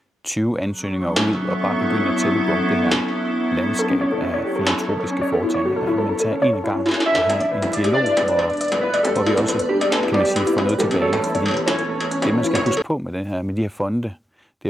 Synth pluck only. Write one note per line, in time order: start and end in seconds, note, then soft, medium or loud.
3.79 3.85 A4 medium
3.90 3.96 C#4 medium
4.01 4.07 C#5 loud
4.12 4.18 A4 medium
4.23 4.29 E4 medium
4.34 4.42 C#5 loud
4.45 4.53 G4 medium
4.56 4.64 A4 medium
4.67 4.75 E4 loud
4.78 4.83 A4 medium
4.89 4.97 A4 medium
5.00 5.05 A4 medium
5.11 5.16 C#4 medium
5.22 5.27 C#5 loud
5.32 5.38 A4 medium
5.44 5.49 E4 medium
5.54 5.63 C#5 loud
5.65 5.74 F#4 medium
5.76 5.85 A4 medium
5.87 5.96 E4 loud
5.98 6.04 A4 medium
6.09 6.18 A4 medium
6.20 6.26 A4 medium
6.31 6.37 C#4 medium
6.42 6.48 C#5 loud
6.53 6.59 A4 medium
6.64 6.67 E4 medium
6.75 6.80 C#4 medium
6.86 6.91 E4 medium
6.97 7.02 C#4 medium
7.08 7.13 E4 medium
7.19 7.27 A4 medium
7.30 7.35 D4 medium
7.40 7.46 D5 loud
7.51 7.57 B4 medium
7.62 7.68 E4 medium
7.73 7.82 D5 loud
7.84 7.93 G4 medium
7.95 8.04 B4 medium
8.06 8.15 E4 medium
8.17 8.23 B4 medium
8.28 8.37 B4 medium
8.39 8.45 B4 medium
8.50 8.56 D4 medium
8.61 8.67 D5 loud
8.72 8.78 B4 medium
8.83 8.89 E4 medium
8.94 9.02 D5 loud
9.05 9.13 G4 medium
9.16 9.24 B4 medium
9.27 9.35 E4 loud
9.38 9.43 B4 medium
9.49 9.57 B4 medium
9.59 9.65 B4 medium
9.70 9.76 D4 medium
9.81 9.87 D5 loud
9.92 9.98 B4 medium
10.03 10.09 E4 medium
10.14 10.23 D5 loud
10.25 10.34 G4 medium
10.36 10.45 B4 medium
10.47 10.56 E4 loud
10.58 10.64 B4 medium
10.69 10.77 B4 medium
10.80 10.86 A4 medium
10.91 10.97 C#4 medium
11.02 11.07 C#5 loud
11.13 11.18 A4 medium
11.24 11.29 E4 medium
11.35 11.43 C#5 loud
11.46 11.54 G4 medium
11.56 11.65 A4 medium
11.67 11.76 E4 loud
11.78 11.84 A4 medium
11.89 11.98 A4 medium
12.00 12.06 A4 medium
12.11 12.17 C#4 medium
12.22 12.28 C#5 loud
12.33 12.39 A4 medium
12.44 12.50 E4 medium
12.55 12.64 C#5 loud
12.66 12.75 F#4 medium
12.77 12.82 A4 medium